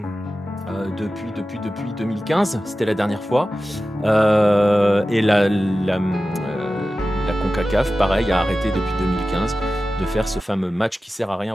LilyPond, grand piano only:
\new Staff \with { instrumentName = "Grand piano" } { \time 4/4 \key fis \minor \tempo 4 = 69 fis,16 cis16 a16 e'16 cis'16 e'16 cis'16 a16 cis16 cis''16 a16 e'16 cis'16 e'16 cis'16 a16 | d,16 a,16 d16 a16 fis16 a16 fis16 d16 a,16 fis'16 d16 a16 fis16 a16 fis16 d16 | fis8 cis'8 e'8 cis'8 fis8 e'8 cis'8 e'8 | }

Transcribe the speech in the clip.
Euh, depuis, depuis, depuis 2015, c'était la dernière fois. Euh, et la, la, euh, la, CONCACAF, pareil, a arrêté depuis 2015 de faire ce fameux match qui sert à rien.